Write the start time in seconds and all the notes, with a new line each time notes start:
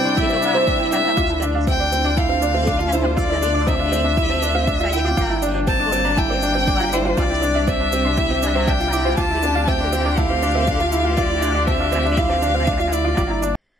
Already playing: C3 G3 E4 D5 G5
0.04 D4 C6
0.17 E4 E5 G5, kick, shaker
0.29 C4 E5, shaker
0.42 D4, shaker
0.54 C4 C5
0.67 D4 G5, kick, shaker
0.79 E4 G5
0.92 D4 E5 G5, shaker
1.05 E4 E5
1.17 D2 D3 A3 D4 F4 D6, kick, shaker
1.29 E4 A5
1.42 D4, shaker
1.55 D4 F5
1.67 C4 E5 G5, kick, shaker
1.80 D4 D5
1.92 C4, shaker
2.05 D4 D6
2.17 E4 F5 A5, kick, shaker
2.29 C4 F5
2.42 D4 D5, shaker
2.54 C4 E5
2.67 D4 D6, kick, shaker
2.79 F4 A5, shaker
2.92 E4 C5, shaker
3.04 F4 F5
3.17 F4 D5 E5, kick, shaker
3.29 E4 D5
3.42 D4, shaker
3.54 D4 D6
3.67 C4 E5 A5, kick, shaker
3.79 D4 F5
3.92 C4 D5, shaker
4.04 D4 E5
4.17 E4 D6, kick, shaker
4.30 C4 A5
4.42 D4, shaker
4.55 C4 F5
4.67 D4 E5, kick, shaker
4.80 F4 D5, shaker
4.92 E4 G5, shaker
5.05 F4 D6
5.17 G1 G3 A#3 D4 F4 D6, kick, shaker
5.30 E4 A#5
5.42 D4 D5, shaker
5.55 D4 G5
5.67 C4 A5 G6, kick, shaker
5.79 D4 D6
5.92 C4, shaker
6.05 D4 A#5
6.17 E4 G5, kick, shaker
6.29 C4 D5
6.42 D4, shaker
6.55 C4 G6
6.67 D4 D6, kick, shaker
6.80 F4 A#5, shaker
6.92 E4 C5 D5, shaker
7.05 F4 G5
7.17 C2 C3 F4 G4 D5 C6, kick, shaker
7.30 E4 G5
7.43 D4, shaker
7.55 D4 E5
7.67 C4 D5 E5, kick, shaker
7.80 D4 C5
7.92 C4, shaker
8.05 D4 C6
8.17 E4 G5, kick, shaker
8.30 C4 E5
8.42 D4, shaker
8.55 C4 C5
8.67 D4 E5 G5, kick, shaker
8.80 F4 G5, shaker
8.92 E4 D6, shaker
9.05 F4 C5
9.17 D2 D3 A3 F4 A5 D6, kick, shaker
9.30 E4 A5
9.43 D4, shaker
9.55 D4 F5
9.68 C4 E5 G5, kick, shaker
9.80 D4 D5
9.93 C4, shaker
10.05 D4 D6
10.18 E4 F5 A5, kick, shaker
10.30 C4 F5
10.42 D4 D5, shaker
10.55 C4 E5
10.67 D4 D6, kick, shaker
10.80 F4 A5, shaker
10.92 E4, shaker
11.05 F4 F5
11.17 F4 D5 E5, kick, shaker
11.30 E4 D5
11.42 D4, shaker
11.55 D4 D6
11.67 C4 E5 A5, kick, shaker
11.80 D4 F5
11.92 C4 D5, shaker
12.05 D4 E5
12.17 E4 F5 D6, kick, shaker
12.29 C4 A5
12.42 D4, shaker
12.55 C4 F5
12.67 D4 E5, kick, shaker
12.79 F4 D5, shaker
12.92 E4 D5, shaker
13.04 F4 D6
13.17 G1 G3 A#3 D4 F4 D6, kick, shaker
13.30 E4 A#5
13.42 D4 D5, shaker